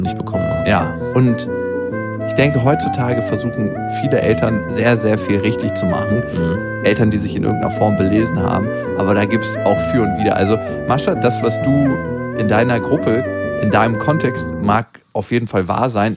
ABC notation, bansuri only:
X:1
M:2/4
L:1/16
Q:"Swing" 1/4=130
K:Ador
V:1 name="Bansuri"
f2 e4 c2 | B c d2 B4 | c2 e4 f2 | g f e2 d4 |
f2 e4 c2 | B c d2 B4 | e2 d4 B2 | c6 z2 |
f2 e4 c2 | B c d2 B4 | c2 e4 f2 | g f e2 d4 |
f2 e4 c2 | B c d2 B4 | e2 d4 B2 | c6 z2 |]